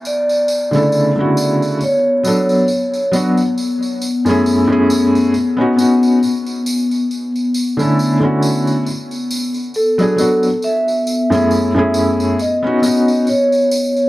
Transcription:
Already playing: ambient pad B3, vibraphone E5
0.05 vibraphone D5, tambourine
0.29 tambourine
0.48 tambourine
0.71 felt piano C#3 D3 A3 E4, tambourine
0.76 felt piano A4
0.92 tambourine
1.16 felt piano C#3 D3 A3 E4
1.20 felt piano F#4
1.37 tambourine
1.62 tambourine
1.81 vibraphone C#5, tambourine
2.23 felt piano F#3 B3 D4 A4, tambourine
2.49 tambourine
2.68 tambourine
2.94 tambourine
3.12 felt piano F#3 B3 D4, tambourine
3.16 felt piano F#4
3.37 tambourine
3.58 tambourine
3.82 tambourine
4.02 tambourine
4.25 felt piano F#2 A3 C#4 E4, tambourine
4.29 felt piano G#4
4.46 tambourine
4.68 felt piano F#2 A3 C#4 E4
4.72 felt piano G#4
4.90 tambourine
5.15 tambourine
5.34 tambourine
5.57 felt piano B3 C#4 D#4
5.61 felt piano F#4
5.76 felt piano B3 C#4 D#4 F#4, tambourine
6.03 tambourine
6.23 tambourine
6.46 tambourine
6.66 tambourine
6.91 tambourine
7.11 tambourine
7.36 tambourine
7.54 tambourine
7.77 felt piano D3 A3 C#4 E4, tambourine
7.81 felt piano A4
7.99 tambourine
8.20 felt piano D3 A3 C#4 E4
8.25 felt piano F#4
8.42 tambourine
8.67 tambourine
8.86 tambourine
9.11 tambourine
9.31 tambourine
9.54 tambourine
9.74 vibraphone A4, tambourine
9.98 felt piano F#3 B3 D4 G#4, tambourine
10.16 felt piano F#3 B3 D4, tambourine
10.21 felt piano F#4
10.43 tambourine
10.62 ambient pad B3, vibraphone E5, tambourine
10.88 tambourine
11.07 tambourine
11.30 felt piano F#2 A3 C#4 E4, tambourine
11.34 felt piano G#4
11.51 tambourine
11.74 felt piano F#2 A3 C#4 E4
11.79 felt piano G#4
11.94 tambourine
12.20 tambourine
12.39 vibraphone D#5, tambourine
12.62 felt piano B3 C#4 D#4
12.67 felt piano F#4
12.82 felt piano B3 C#4 D#4, tambourine
12.86 felt piano F#4
13.08 tambourine
13.27 vibraphone C#5, tambourine
13.52 tambourine
13.71 tambourine
13.96 tambourine

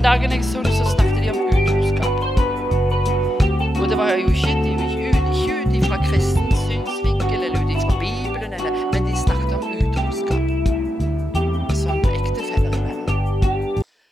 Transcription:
Already playing: fingered electric bass B1, clean electric guitar G3 A3 E4
0.14 shaker
0.30 clean electric guitar G3 A3 E4, closed hi-hat, shaker
0.49 shaker
0.63 fingered electric bass F#1, clean electric guitar G3 A3 E4 A4, cross-stick, closed hi-hat, shaker
0.83 clean electric guitar B4, shaker
0.98 fingered electric bass G1, clean electric guitar G3 B3 D4 G4, kick, closed hi-hat, shaker
1.18 shaker
1.33 clean electric guitar B3 D4 F#4, closed hi-hat, shaker
1.41 clean electric guitar F#4
1.52 fingered electric bass G1, clean electric guitar G4, kick, shaker
1.67 clean electric guitar G3 B3 D4, cross-stick, closed hi-hat, shaker
1.87 shaker
2.02 clean electric guitar B3 D4 F#4 B4, cross-stick, closed hi-hat, shaker
2.21 clean electric guitar C5, shaker
2.36 clean electric guitar G3 B3 D4 F#4 B4, kick, closed hi-hat, shaker
2.56 shaker
2.70 fingered electric bass F#1, clean electric guitar B3 D4 F#4, closed hi-hat, shaker
2.90 clean electric guitar B4, shaker
3.05 clean electric guitar G3 B3 D4 F#4, closed hi-hat, shaker
3.24 shaker
3.40 fingered electric bass D2, clean electric guitar A3 C4 F#4 G4, kick, cross-stick, closed hi-hat, shaker
3.59 clean electric guitar A4, shaker
3.74 clean electric guitar D3 A3 C4 F#4, closed hi-hat, shaker
3.94 shaker
4.09 clean electric guitar A3 C4 F#4, closed hi-hat, shaker
4.28 fingered electric bass D2, kick, shaker
4.43 clean electric guitar D3 A3 C4 F#4 A4, cross-stick, closed hi-hat, shaker
4.63 shaker
4.78 clean electric guitar A3 C4 F#4 A4, closed hi-hat, shaker
4.96 shaker
5.12 fingered electric bass D2, clean electric guitar D3 A3 C4 F#4, kick, closed hi-hat, shaker
5.32 shaker
5.46 clean electric guitar A3 C4 F#4, muted fingered electric bass stroke, closed hi-hat, shaker
5.66 fingered electric bass C2, shaker
5.81 clean electric guitar D3 A3 C4 G4, snare
6.00 fingered electric bass D2
6.16 fingered electric bass F#1, clean electric guitar A3 C4 F#4, mid tom
6.35 clean electric guitar A4, floor tom
6.51 fingered electric bass G1, clean electric guitar G3 B3 D4 F#4 B4, kick, closed hi-hat, shaker
6.70 shaker
6.86 clean electric guitar B3 D4 G4, closed hi-hat, shaker
7.04 fingered electric bass G1, kick, shaker
7.19 clean electric guitar G3 B3 D4 F#4, cross-stick, closed hi-hat, shaker
7.40 shaker
7.54 fingered electric bass G1, clean electric guitar B3 D4 F#4, cross-stick, closed hi-hat, shaker
7.73 clean electric guitar E4, shaker
7.89 clean electric guitar G3 B3 D4 F#4, kick, closed hi-hat, shaker
8.09 shaker
8.23 fingered electric bass A1, clean electric guitar B3 D4 G4, closed hi-hat, shaker
8.42 shaker
8.58 clean electric guitar G3 B3 D4 F#4, closed hi-hat, shaker
8.77 shaker
8.92 fingered electric bass B1, clean electric guitar B3 D4 F#4, cross-stick, closed hi-hat, shaker
9.11 clean electric guitar F#4, shaker
9.27 fingered electric bass C2, clean electric guitar C3 G3 A3 E4 B4, kick, closed hi-hat, shaker
9.46 shaker
9.61 clean electric guitar G3 A3 E4 A4, closed hi-hat, shaker
9.81 fingered electric bass C2, kick, shaker
9.96 clean electric guitar C3 G3 A3 E4 G4, cross-stick, closed hi-hat, shaker
10.16 shaker
10.30 fingered electric bass C2, clean electric guitar G3 A3 E4, cross-stick, closed hi-hat, shaker
10.49 shaker
10.65 clean electric guitar C3 G3 A3 E4, kick, closed hi-hat, shaker
10.85 shaker
10.99 fingered electric bass D2, clean electric guitar G3 A3 E4, closed hi-hat, shaker
11.19 shaker
11.34 fingered electric bass E2, clean electric guitar C3 G3 A3 E4 G4, closed hi-hat, shaker
11.53 shaker
11.69 fingered electric bass D2, clean electric guitar G3 A3 E4, cross-stick, closed hi-hat, shaker
11.88 clean electric guitar G4, shaker
12.03 fingered electric bass G1, clean electric guitar G2 F#3 B3 D4 B4, kick, closed hi-hat, shaker
12.23 shaker
12.37 clean electric guitar F#3 B3 D4 A4, closed hi-hat, shaker
12.57 fingered electric bass G1, kick, shaker
12.72 clean electric guitar G2 F#3 B3 D4, cross-stick, closed hi-hat, shaker
12.92 shaker
13.07 fingered electric bass G1, clean electric guitar B3 D4 G4, cross-stick, closed hi-hat, shaker
13.26 shaker
13.41 clean electric guitar G2 B3 D4 G4, kick, closed hi-hat, shaker
13.62 shaker
13.75 fingered electric bass A1, clean electric guitar B3 D4, closed hi-hat, shaker

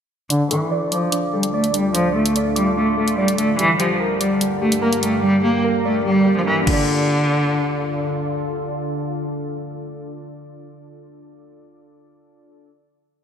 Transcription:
0.30 ambient pad D2 D3 A3 F4, cello D3, synth keys D4, closed hi-hat
0.51 cello E3, synth keys A4, closed hi-hat
0.71 synth keys D5
0.92 cello F3, synth keys D6, closed hi-hat
1.12 synth keys D4, closed hi-hat
1.33 cello G3, synth keys A4
1.43 closed hi-hat
1.53 cello A3, synth keys D5
1.64 closed hi-hat
1.74 cello G3, synth keys D4, closed hi-hat
1.94 cello F3, synth keys D4, closed hi-hat
2.15 cello A3, synth keys A4
2.26 closed hi-hat
2.36 synth keys D5, closed hi-hat
2.56 cello G3, synth keys D6, closed hi-hat
2.77 cello A3, synth keys D4
2.97 cello A3, synth keys A4
3.08 closed hi-hat
3.18 cello G3, synth keys D5
3.28 closed hi-hat
3.38 cello A3, synth keys D4, closed hi-hat
3.59 ambient pad G2 A#3 G4, cello E3, synth keys G3, closed hi-hat
3.79 cello F3, synth keys G4, closed hi-hat
4.00 synth keys A#4
4.20 cello G3, synth keys D5, closed hi-hat
4.41 synth keys G3, closed hi-hat
4.62 cello A3, synth keys G4
4.72 closed hi-hat
4.82 cello A#3, synth keys A#4
4.93 closed hi-hat
5.03 synth keys G3, cello A3, closed hi-hat
5.23 synth keys G3, cello G3
5.44 cello A#3, synth keys G4
5.64 synth keys A#4
5.85 cello A3, synth keys D5
6.05 cello G3, synth keys G3
6.26 synth keys G4
6.36 cello F3
6.47 cello E3, synth keys A#4
6.61 synth keys D4
6.65 ambient pad D3 D4 F4 A4, cello D3, synth keys F4 A4, kick, crash
6.73 synth keys D5

